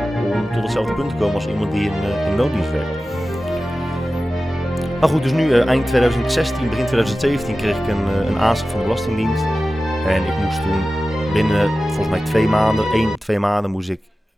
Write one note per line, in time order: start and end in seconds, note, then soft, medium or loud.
0.00 1.05 A#2 medium
0.00 0.49 D4 medium
0.00 0.22 G#4 soft
0.00 0.49 D5 medium
0.00 0.50 D5 medium
0.00 0.50 G#5 medium
0.06 0.86 A#3 soft
0.14 0.23 A#1 medium
0.14 0.22 A#2 medium
0.14 0.23 G#3 medium
0.14 0.76 F4 medium
0.14 0.23 F4 medium
0.14 0.24 F5 medium
0.14 0.22 G#5 soft
0.24 0.67 G#4 soft
0.31 0.40 A#1 medium
0.31 0.39 A#2 medium
0.31 0.39 F3 medium
0.31 0.39 G#3 medium
0.31 0.41 G#3 medium
0.31 0.41 F4 medium
0.31 0.38 A#4 medium
0.31 0.58 A#4 medium
0.31 0.41 F5 medium
0.31 0.40 G#5 soft
0.42 1.05 F5 medium
0.50 0.57 A#1 medium
0.50 0.57 A#2 medium
0.50 0.59 G#3 medium
0.50 0.58 F4 medium
0.50 0.59 F5 medium
0.50 0.71 G#5 medium
0.50 1.05 G#5 medium
0.59 1.38 A#4 medium
0.67 0.76 A#1 medium
0.67 0.74 A#2 medium
0.67 0.76 G#3 medium
0.67 0.76 F4 soft
0.67 1.05 G#4 medium
0.67 0.76 F5 medium
0.67 0.84 A#5 medium
0.78 1.05 F4 medium
0.85 0.93 A#1 medium
0.85 0.93 A#2 medium
0.85 0.92 F3 medium
0.85 0.93 G#3 medium
0.85 0.94 G#3 medium
0.85 1.13 A#3 soft
0.85 0.94 F4 soft
0.85 0.91 A#4 medium
0.85 0.93 F5 medium
0.85 1.03 C6 medium
0.95 1.05 F3 soft
1.02 3.06 D#2 medium
1.02 3.12 D#3 medium
1.02 1.19 A#3 medium
1.02 1.10 A#4 medium
1.14 2.76 A#3 soft
1.20 1.37 D#4 medium
1.20 2.67 D#4 medium
1.20 1.38 D#5 medium
1.30 2.59 G4 soft
1.36 1.54 C4 medium
1.36 3.12 A#4 soft
1.36 1.55 C5 medium
1.48 2.50 D#5 soft
1.55 1.72 A#3 medium
1.55 1.73 A#4 medium
1.55 1.72 G5 medium
1.65 1.81 A#5 soft
1.72 1.90 G4 medium
1.72 1.89 G5 medium
1.72 1.90 G5 soft
1.83 1.99 A#5 medium
1.90 2.07 F4 medium
1.90 2.07 F5 medium
1.90 2.08 G5 soft
2.00 2.16 A#5 medium
2.06 2.41 D#4 medium
2.06 2.56 G4 medium
2.06 2.41 D#5 medium
2.06 2.24 G5 soft
2.17 2.32 A#5 soft
2.25 2.41 G5 medium
2.33 3.12 A#5 soft
2.42 2.59 D4 medium
2.42 2.59 D5 medium
2.42 3.12 G5 soft
2.51 3.12 D#5 soft
2.58 2.76 D#4 medium
2.58 3.12 G4 soft
2.58 3.11 A#4 medium
2.58 2.75 D#5 medium
2.68 2.84 D#4 soft
2.75 2.93 A#3 soft
2.75 2.83 D4 medium
2.75 2.92 D5 medium
2.85 3.02 D#4 soft
2.93 3.12 A#3 soft
2.93 3.43 C4 medium
2.93 3.45 C5 medium
3.03 3.12 D#4 soft
3.10 5.11 F1 medium
3.10 5.11 F2 medium
3.10 5.17 F3 medium
3.10 3.28 A4 medium
3.20 4.81 A3 soft
3.28 4.73 C4 soft
3.28 3.35 G4 medium
3.38 4.65 F4 soft
3.44 3.62 D#4 medium
3.44 4.12 F4 medium
3.44 5.17 A4 soft
3.44 3.61 D#5 medium
3.54 4.56 C5 soft
3.61 3.95 D4 medium
3.61 3.95 D5 medium
3.61 3.78 F5 medium
3.71 3.87 A5 medium
3.79 3.95 F5 medium
3.89 4.03 A5 medium
3.95 4.12 C4 medium
3.95 4.10 C5 medium
3.95 4.12 F5 soft
4.04 4.20 A5 soft
4.11 4.20 C4 medium
4.11 4.63 A4 medium
4.11 4.18 C5 medium
4.11 4.29 F5 medium
4.21 4.37 A5 soft
4.30 4.47 D#4 medium
4.30 4.47 D#5 medium
4.30 4.47 F5 medium
4.38 5.16 A5 soft
4.48 4.65 D4 medium
4.48 4.65 D5 medium
4.48 5.17 F5 soft
4.57 5.59 C5 soft
4.64 4.98 C4 medium
4.64 5.15 F4 medium
4.64 5.17 F4 soft
4.64 4.99 C5 medium
4.74 4.89 C4 soft
4.82 4.98 A3 soft
4.90 5.07 C4 soft
4.99 5.17 A3 soft
4.99 5.16 A3 medium
4.99 5.15 A4 medium
5.08 5.32 C4 soft
5.16 7.20 C2 medium
5.16 7.20 C3 medium
5.16 7.21 C3 medium
5.16 5.32 C4 medium
5.16 5.67 D#4 medium
5.16 5.33 C5 medium
5.25 6.85 G3 soft
5.31 6.77 C4 soft
5.31 5.38 D#4 medium
5.31 5.50 D#5 medium
5.42 6.68 D#4 soft
5.49 5.66 C4 medium
5.49 7.22 G4 soft
5.49 5.67 C5 medium
5.61 6.60 C5 soft
5.67 5.84 A#3 medium
5.67 7.19 G4 medium
5.67 5.85 A#4 medium
5.67 5.85 D#5 medium
5.79 5.93 G5 medium
5.84 5.91 G4 medium
5.84 6.02 D#5 soft
5.84 6.01 G5 medium
5.95 6.11 G5 medium
6.01 6.18 F4 medium
6.01 6.19 D#5 soft
6.01 6.18 F5 medium
6.12 6.27 G5 medium
6.18 6.52 D#4 medium
6.18 6.51 D#5 medium
6.18 6.35 D#5 medium
6.28 6.43 G5 soft
6.37 6.51 D#5 medium
6.45 7.22 G5 soft
6.52 6.69 D4 medium
6.52 6.69 D5 medium
6.52 7.21 D#5 soft
6.62 7.63 C5 medium
6.69 7.21 D#4 soft
6.69 6.87 D#4 medium
6.69 6.85 D#5 medium
6.78 6.94 C4 soft
6.85 7.03 G3 soft
6.85 7.02 D4 medium
6.85 7.03 D5 medium
6.95 7.12 C4 soft
7.03 7.22 G3 soft
7.03 7.55 C4 medium
7.03 7.53 C5 medium
7.13 7.35 C4 soft
7.21 9.20 F1 medium
7.21 9.20 F2 medium
7.21 9.25 F3 medium
7.21 7.37 F4 medium
7.29 8.88 A3 medium
7.37 8.79 C4 medium
7.37 7.54 A4 medium
7.46 8.71 F4 soft
7.54 7.71 D#4 medium
7.54 7.71 G4 medium
7.54 9.25 A4 medium
7.54 7.71 D#5 medium
7.64 8.63 C5 soft
7.71 8.05 D4 medium
7.71 8.22 F4 medium
7.71 8.04 D5 medium
7.71 7.88 F5 medium
7.81 7.97 A5 soft
7.89 8.06 F5 soft
7.98 8.14 A5 soft
8.03 8.13 C4 medium
8.03 8.21 C5 medium
8.03 8.22 F5 medium
8.15 8.29 A5 medium
8.22 8.38 C4 medium
8.22 8.72 A4 medium
8.22 8.38 C5 medium
8.22 8.38 F5 medium
8.31 8.46 A5 medium
8.38 8.45 D#4 medium
8.38 8.55 D#5 medium
8.38 8.55 F5 medium
8.48 9.25 A5 soft
8.54 8.61 D4 medium
8.54 8.72 D5 medium
8.54 9.25 F5 medium
8.64 9.25 C5 medium
8.72 9.06 C4 medium
8.72 9.25 F4 soft
8.72 9.23 A4 medium
8.72 9.07 C5 medium
8.80 8.97 C4 soft
8.89 9.04 A3 soft
8.98 9.13 C4 medium
9.06 9.24 A3 soft
9.06 9.13 A3 medium
9.06 9.23 A4 medium
9.15 9.25 C4 soft
9.23 13.15 D#2 medium
9.23 11.25 D#3 medium
9.23 9.74 G4 medium
9.23 9.57 A4 medium
9.23 9.58 A5 loud
9.32 10.93 A#3 soft
9.40 10.83 D#4 medium
9.49 10.75 G4 medium
9.56 9.74 G4 medium
9.56 9.74 G5 medium
9.66 10.66 D#5 soft
9.74 10.08 A4 medium
9.74 10.25 C5 medium
9.74 9.91 G5 medium
9.74 10.08 A5 medium
9.83 10.00 A#5 medium
9.92 10.08 G5 medium
10.01 10.16 A#5 medium
10.08 10.25 A#4 medium
10.08 10.25 G5 medium
10.08 10.26 A#5 medium
10.25 10.60 G4 medium
10.25 11.28 A#4 medium
10.25 10.59 G5 medium
10.25 10.41 G5 medium
10.35 10.49 A#5 soft
10.42 10.59 G5 medium
10.51 11.29 A#5 soft
10.60 10.77 A4 medium
10.60 11.29 G5 medium
10.60 10.77 A5 medium
10.68 11.70 D#5 medium
10.76 11.28 G4 medium
10.76 11.11 A#4 medium
10.76 11.10 A#5 medium
10.84 11.00 D#4 soft
10.94 11.08 A#3 soft
11.02 11.17 D#4 soft
11.09 11.28 A#3 soft
11.09 11.28 C5 medium
11.09 11.27 C6 medium
11.18 11.43 D#4 soft
11.27 13.15 D#3 medium
11.27 12.30 G#4 medium
11.27 11.62 B4 medium
11.27 11.61 B5 loud
11.35 12.99 B3 soft
11.44 12.91 D#4 medium
11.53 12.82 F#4 soft
11.60 11.67 A#4 medium
11.60 13.15 B4 soft
11.60 11.79 A#5 medium
11.71 12.74 D#5 soft
11.79 12.13 G#4 medium
11.79 11.95 F#5 medium
11.79 12.13 G#5 medium
11.88 12.03 B5 medium
11.96 12.12 F#5 soft
12.04 12.20 B5 soft
12.13 12.31 F#4 medium
12.13 12.28 F#5 soft
12.13 12.21 F#5 medium
12.21 12.37 B5 medium
12.29 12.49 F#4 medium
12.29 13.15 B4 medium
12.29 12.47 F#5 medium
12.29 13.15 B5 loud
12.48 12.55 F4 medium
12.48 12.65 F#5 medium
12.66 12.82 D#4 medium
12.66 13.15 F#5 soft
12.75 13.15 D#5 soft
12.83 13.15 F#4 soft
12.83 12.90 F#4 medium
12.92 13.08 D#4 soft
13.00 13.15 B3 soft
13.00 13.15 G#4 medium
13.09 13.15 D#4 soft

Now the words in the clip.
om tot hetzelfde punt te komen als iemand die in, uh, in loondienst werkt. Maar goed, dus nu uh, eind 2016, begin 2017 kreeg ik een, uh, een aanslag van de Belastingdienst. En ik moest toen binnen volgens mij twee maanden, één, twee maanden moest ik